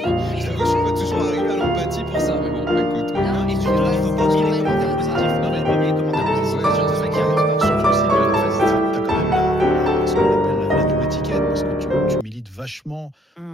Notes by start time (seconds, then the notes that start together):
0.04 A#0 A#1 F4 F5
0.59 F3 A#3 D4 A#4 A#5
1.12 F3 A#3 D4 A4 A5
1.37 G4 G5
1.61 D1 D2 F4 F5
2.14 F3 A#3 D4 D#4 D#5
2.67 F3 A#3 D4 F4 F5
3.15 C1 C2 G4 G5
3.66 D#3 G3 D#4 C5 C6
4.18 D#3 G3 D#4 A#4 A#5
4.42 A4 A5
4.65 D#1 D#2 G4 G5
5.15 D#3 C4 D#4 F4 F5
5.65 D#3 C4 D#4 G4 G5
6.13 C1 C2 A5
6.21 A#5
6.26 A4 A5
6.64 D#3 A3 D#4 D5 D6
7.14 D#3 A3 D#4 C5 C6
7.37 D5 D6
7.61 C#1 C#2 E5 E6
7.84 D5 D6
8.10 G3 A3 E4 C#5 C#6
8.34 A4 A5
8.60 G3 A3 E4 G4 G5
9.09 D1 D2 A4 A5
9.32 F#4 F#5
9.60 F#3 C4 D4 G4 G5
9.86 A4 A5
10.15 G1 G2 G3 A#3 D4 A#4 A#5
10.70 D1 D2 D#4 D#5
11.31 G3 A#3 D4 D5
11.90 D1 D2 F#3 A3 D4 C5